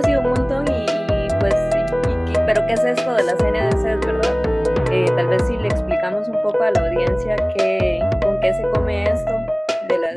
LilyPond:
<<
  \new Staff \with { instrumentName = "Grand piano" } { \time 4/4 \key e \minor \tempo 4 = 143 e''8 b'4 dis''8 e''8 dis''8 e''8 dis''8 | e''8 b'4 dis''8 e''8 dis''8 e''8 b'8 | b'8 g'4 a'8 b'8 a'8 b'8 a'8 | b'8 b'4 dis''8 e''8 dis''8 dis''8 b'8 |
e''8 b'4 dis''8 e''8 dis''8 e''8 dis''8 | e''8 b'4 dis''8 e''8 dis''8 e''8 b'8 | }
  \new Staff \with { instrumentName = "Brass ensemble" } { \time 4/4 \key e \minor <e b g'>1~ | <e b g'>1 | <dis b dis'>1~ | <dis b dis'>1 |
r1 | r1 | }
  \new Staff \with { instrumentName = "808-style bass" } { \clef bass \time 4/4 \key e \minor e,,8. e,,8. e,16 r8. e,,8 g,16 e,,8.~ | e,,16 fis,,16 e,,16 e,4 dis,,8. r4. | b,,8 b,16 b,,4~ b,,16 c,8 a,,8. b,8.~ | b,8. b,,8 b,16 b,,8 r2 |
e,,8. e,,8. e,16 r8. e,,8 g,16 e,,8.~ | e,,16 fis,,16 e,,16 e,4 dis,,8. r4. | }
  \new DrumStaff \with { instrumentName = "Drums" } \drummode { \time 4/4 <hh bd>8. <hh bd>16 r8 <hh ss>8 <hh sn>8 bd8 hh16 bd16 <hh ss>8 | hh8. <hh bd>16 r8 <hh ss>8 hh8 hh8 sn8 <hho ss>16 hh16 | <hh bd>8. <hh bd>16 r8 <hh ss>8 <hh sn>8 bd8 hh16 bd16 <hh ss>8 | hh8. <hh bd>16 r8 <hh bd ss>8 r4 r4 |
<hh bd>8. bd16 r8 ss8 sn8 bd8 r16 bd16 ss8 | r8. bd16 r8 ss8 r4 sn8 ss8 | }
>>